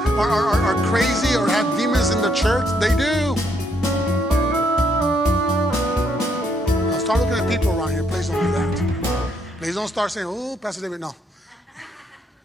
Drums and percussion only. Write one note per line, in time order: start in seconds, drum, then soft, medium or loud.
0.06 kick loud
0.06 closed hi-hat medium
0.30 closed hi-hat medium
0.53 kick loud
0.53 closed hi-hat medium
0.53 shaker medium
0.77 closed hi-hat medium
1.00 snare loud
1.00 closed hi-hat medium
1.24 kick medium
1.24 closed hi-hat medium
1.24 shaker soft
1.48 snare loud
1.48 closed hi-hat medium
1.72 closed hi-hat medium
1.95 kick medium
1.95 closed hi-hat medium
1.95 shaker medium
2.18 closed hi-hat medium
2.18 shaker soft
2.42 kick loud
2.42 closed hi-hat medium
2.66 snare soft
2.66 closed hi-hat medium
2.89 kick loud
2.89 closed hi-hat medium
2.89 shaker medium
3.13 closed hi-hat medium
3.36 snare loud
3.36 closed hi-hat medium
3.60 closed hi-hat medium
3.60 shaker soft
3.83 snare loud
3.83 closed hi-hat medium
4.08 closed hi-hat medium
4.31 kick loud
4.31 closed hi-hat medium
4.31 shaker medium
4.54 closed hi-hat medium
4.54 shaker soft
4.78 kick loud
4.78 closed hi-hat medium
5.02 closed hi-hat medium
5.26 kick loud
5.26 closed hi-hat medium
5.26 shaker medium
5.49 snare soft
5.49 closed hi-hat medium
5.73 snare loud
5.73 closed hi-hat medium
5.97 kick medium
5.97 snare soft
5.97 closed hi-hat medium
5.97 shaker soft
6.20 snare loud
6.20 closed hi-hat medium
6.44 snare soft
6.44 closed hi-hat medium
6.67 kick loud
6.67 closed hi-hat medium
6.67 shaker medium
6.92 snare soft
6.92 closed hi-hat medium
6.92 shaker soft
7.15 kick loud
7.15 closed hi-hat medium
7.15 shaker soft
7.39 closed hi-hat medium
7.62 kick loud
7.62 closed hi-hat medium
7.62 shaker medium
7.87 closed hi-hat medium
8.10 snare medium
8.34 shaker soft
8.41 high tom medium
8.57 mid tom medium
8.72 mid tom medium
8.81 shaker soft
8.88 floor tom medium
9.04 snare medium
9.04 ride bell medium
9.04 shaker medium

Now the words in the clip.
are, are, are crazy or have demons in the church? They do. Now start looking at people around here. Please don't do that. Please don't start saying, "Oh, Pastor David." No.